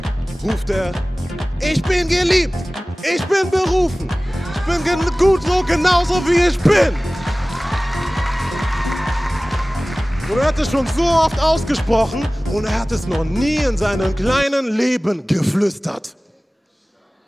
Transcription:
<<
  \new Staff \with { instrumentName = "Synth stab" } { \time 4/4 \key f \minor \tempo 4 = 133 r4. <aes c' f'>16 r4 <aes c' f'>16 r8 <aes c' f'>16 r16 | r4. <aes c' f'>16 r4 <aes c' f'>16 r8 <aes c' f'>16 r16 | r4. <aes c' f'>16 r4 <aes c' f'>16 r8 <aes c' f'>16 r16 | r4. <aes c' f'>16 r4 <aes c' f'>16 r8 <aes c' f'>16 r16 |
r4. <aes c' f'>16 r4 <aes c' f'>16 r8 <aes c' f'>16 r16 | r4. <aes c' f'>16 r4 <aes c' f'>16 r8 <aes c' f'>16 r16 | r4. <aes c' f'>16 r4 <aes c' f'>16 r8 <aes c' f'>16 r16 | r4. <aes c' f'>16 r4 <aes c' f'>16 r8 <aes c' f'>16 r16 | }
  \new Staff \with { instrumentName = "Acid bass" } { \clef bass \time 4/4 \key f \minor aes16 f,16 f16 r16 f,16 r16 f,16 ees,16 f,16 r16 f,16 f16 aes16 f,16 f16 r16 | f,16 r16 f,16 ees,16 f,16 r16 f,16 f16 aes16 f,16 f16 r16 f,16 r16 f,16 ees,16 | f,16 r16 f,16 ees,16 f,16 r16 f,16 f16 aes16 f,16 f16 r16 f,16 r16 f,16 ees,16 | f,16 r16 f,16 f16 aes16 f,16 f16 r16 f,16 r16 f,16 ees,16 f,16 r16 f,16 f16 |
aes16 f,16 f16 r16 f,16 r16 f,16 ees,16 f,16 r16 f,16 f16 aes16 f,16 f16 r16 | f,16 r16 f,16 ees,16 f,16 r16 f,16 f16 aes16 f,16 f16 c16 f16 ees,16 f,16 f,16 | f,16 r16 f,16 ees,16 f,16 r16 f,16 f16 aes16 f,16 f,16 r16 f,16 r16 f,16 ees,16 | f,16 r16 f,16 f16 aes16 f,16 f,16 r16 f,16 r16 f,16 ees,16 f,16 r16 f,16 f16 | }
  \new Staff \with { instrumentName = "FM bass" } { \clef bass \time 4/4 \key f \minor r16 f,,16 f,,16 f,,16 r16 f,,16 f,,16 g,,16 r16 f,,16 f,,16 f,,16 r16 g,,16 g,,16 g,,16 | r16 g,,16 g,,16 g,,16 r16 f,,16 f,,16 f,,16 r2 | r16 f,,16 f,,16 f,,16 r16 f,,16 f,,16 g,,16 r16 f,,16 f,,16 f,,16 r16 g,,16 g,,16 g,,16 | r16 g,,16 g,,16 g,,16 r16 f,,16 f,,16 f,,16 r16 ees,,16 ees,,16 ees,,16 r16 f,,16 f,,16 f,,16 |
r16 f,,16 f,,16 f,,16 r16 f,,16 f,,16 g,,16 r16 f,,16 f,,16 f,,16 r16 g,,16 g,,16 g,,16 | r16 g,,16 g,,16 g,,16 r16 f,,16 f,,16 f,,16 r16 ees,,16 ees,,16 ees,,16 r16 ees,,16 ees,,16 ees,,16 | r16 f,,16 f,,16 f,,16 r16 f,,16 f,,16 g,,16 r16 f,,16 f,,16 f,,16 r16 g,,16 g,,16 g,,16 | r16 g,,16 g,,16 g,,16 r16 f,,16 f,,16 f,,16 r16 ees,,16 ees,,16 ees,,16 r16 f,,16 f,,16 f,,16 | }
  \new DrumStaff \with { instrumentName = "Drums" } \drummode { \time 4/4 <hc hh bd>8 hho16 hh16 <hc hh bd>8 hho16 hh16 <hc hh bd>8 hho16 hh16 <hc hh bd>8 hho16 hh16 | <hc hh bd>8 hho16 hh16 <hc hh bd>8 hho16 hh16 <hc hh>8 hho16 hh16 <hc hh>8 hho16 hh16 | <hc hh bd>8 hho16 hh16 <hc hh bd>8 hho16 hh16 <hc hh bd>8 hho16 hh16 <hc hh bd>8 hho16 hh16 | <hc hh bd>8 hho16 hh16 <hc hh bd>8 hho16 hh16 <hc hh bd>8 hho16 hh16 <hc hh bd>8 hho16 hh16 |
<hc hh bd>8 hho16 hh16 <hc hh bd>8 hho16 hh16 <hc hh bd>8 hho16 hh16 <hc hh bd>8 hho16 hh16 | <hc hh bd>8 hho16 hh16 <hc hh bd>8 hho16 hh16 <hc hh bd>8 hho16 hh16 <hc hh bd>8 hho16 hh16 | <hc hh bd>8 hho16 hh16 <hc hh bd>8 hho16 hh16 <hc hh bd>8 hho16 hh16 <hc hh bd>8 hho16 hh16 | <hc hh bd>8 hho16 hh16 <hc hh bd>8 hho16 hh16 <hc hh bd>8 hho16 hh16 <hc hh bd>8 hho16 hh16 | }
>>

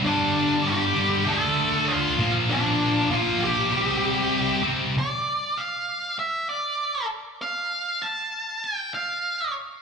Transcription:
<<
  \new Staff \with { instrumentName = "Lead electric guitar" } { \time 4/4 \key c \dorian \tempo 4 = 98 <d' d''>4 <g' g''>4 <a' a''>4 <f' f''>8. r16 | <d' d''>4 <f' f''>8 <g' g''>2 r8 | d''4 f''4 e''8 d''4 r8 | f''4 a''4 g''8 f''4 r8 | }
  \new Staff \with { instrumentName = "Distorted electric guitar" } { \clef bass \time 4/4 \key c \dorian <g, d g>4. <g, d g>8 <d a d'>4. <bes, f bes>8~ | <bes, f bes>4 <bes, f bes>4 <c g c'>4. <c g c'>8 | r1 | r1 | }
>>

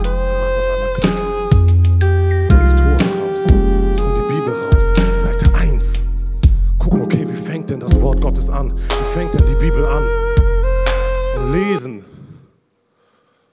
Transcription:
<<
  \new Staff \with { instrumentName = "Synth pluck" } { \time 4/4 \key f \minor \tempo 4 = 61 <c''' ees'''>2 g'''16 bes'''16 c''''4.~ | c''''8 r2. r8 | r1 | }
  \new Staff \with { instrumentName = "Alto saxophone" } { \time 4/4 \key f \minor c''4 aes'8. r16 g'8 f'8 g'4 | aes'8 bes'4. r2 | r4 aes'8 bes'4~ bes'16 c''8. aes'8 | }
  \new Staff \with { instrumentName = "Felt piano" } { \time 4/4 \key f \minor <f aes ees' g''>2~ <f aes ees' g''>8 <f aes ees' g'>4 <f aes bes des'>8~ | <f aes bes des'>2. <f aes ees' g'>4 | <f c' ees' aes'>1 | }
  \new Staff \with { instrumentName = "808-style bass" } { \clef bass \time 4/4 \key f \minor f,,4. f,4 c,8 r8 f,,8~ | f,,16 r8 f,,8. f,,4 f,,8 r4 | f,,4. f,,4 f,,4~ f,,16 r16 | }
  \new DrumStaff \with { instrumentName = "Drums" } \drummode { \time 4/4 hh4 \tuplet 3/2 { <hh sn>16 r16 r16 <hh bd>16 hh16 hh16 } hh8 <hh bd>8 <hh sn>8 bd8 | hh8. bd16 <hh sn>8 <hh bd>8 hh8 <hh bd>8 r4 | bd4 hc8 bd8 r8 bd8 hc4 | }
>>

